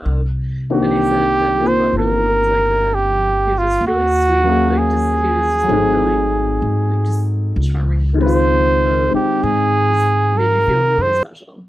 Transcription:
0.05 C2
0.70 D#3 A#3 C4 D4 G4
1.60 A#3 C4 F4
1.68 C5
1.93 G1
1.98 A#4
2.94 G4
3.58 F4
3.81 D#2
3.87 F#4
4.43 F#3 A#3 C#4
4.47 G#4 F5
4.78 G#4
5.63 F#3 A3
5.68 G#1 C4 D#4
5.73 G#4
6.62 G#2
7.56 C#2
8.14 D#3 G#3
8.20 C4 C5
8.26 F4
9.09 G#3 C4
9.14 D#4 G4, muted upright bass stroke
9.43 G#2 G#4
10.38 A#4
10.67 C3
10.98 F#2
11.02 C5

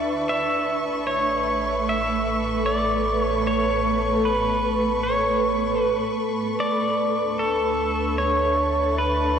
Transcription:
Already playing: D2 D4 B4 D5 E5 A5 C#6
0.28 A1 A3 E5
1.07 C#5
1.26 A4
1.65 B4
1.89 E5
2.66 D5
3.22 C#5
3.47 C#5
4.25 B4
5.03 C#5
5.81 B4
6.60 D2 D4 D5
7.14 A5
7.39 A4 E5
8.18 C#5
8.98 B4

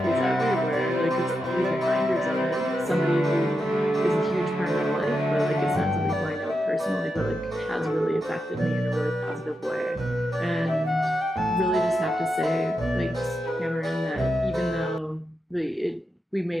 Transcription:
0.04 C3 G3 C4 E4 E5
0.22 F#5
0.38 G3 C4 E4 G4
0.56 E5
0.73 C3 G3 C4 E4 D5
0.91 C5
1.09 G3 C4 E4 G4
1.28 B4
1.44 C3 G3 C4 E4 C5
1.64 D5
1.80 G3 C4 E4 G4 E5
2.16 C3 G3 C4 E4 D5
2.34 C5
2.51 G3 C4 E4 G4
2.71 B4
2.86 D3 G3 A3 D4 B4
3.22 G3 A3 D4 G4
3.59 D3 G3 A3 D4 A4
3.94 G3 A3 D4 G4
4.30 D3 F#3 A3 D4
4.66 F#3 A3 D4 F#4 C5
5.03 D3 F#3 A3 D4 D5
5.20 E5
5.39 F#3 A3 D4 F#4
5.58 F#5
5.75 G1 G2 G5
6.09 B3 D4 G4 D5
6.46 B3 G4 E5 D6
6.79 B3 D4 G4 D5
7.16 A1 A2 C5
7.51 A3 D4 F#4 B4
7.86 D4 F#4 A4 D6
8.21 A3 D4 F#4 C5
8.57 B1 B2 D5
8.92 D4 G4 B4
9.26 D4 G4 D6
9.63 D4 G4 C5
9.97 B1 B2 B4
10.32 D4 G4 D5
10.67 D4 G4 E5 D6
10.86 F#5
11.03 D4 G4
11.21 G5
11.37 A1 A2 A5
11.73 C4 E4 A4 E5
12.08 E4 A4 F#5 C6
12.43 C4 E4 A4 E5
12.78 B1 B2 D5
13.15 B3 E4 G#4 C5
13.46 E4 G#4 B4 B5
13.83 B3 E4 G#4 D5
14.16 C2 C3 E5
14.52 A3 E4 A4 C5
14.85 E4 A4 A5

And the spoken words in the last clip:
He's everywhere. Like it's all these reminders of it. And it's somebody who is a huge part of my life, but like it's not somebody who I know personally, but like has really affected me in a really positive way. And really just have to say, like just hammer in that even though it we may